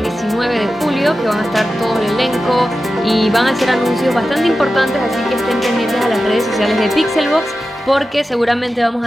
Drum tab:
SH |x-x---x-x-xxx-xx|x-x---x-x-xxx-xx|x-x---x-x-xxx-xx|x-x---x---------|
CP |------------x---|------------x---|------------x---|----------------|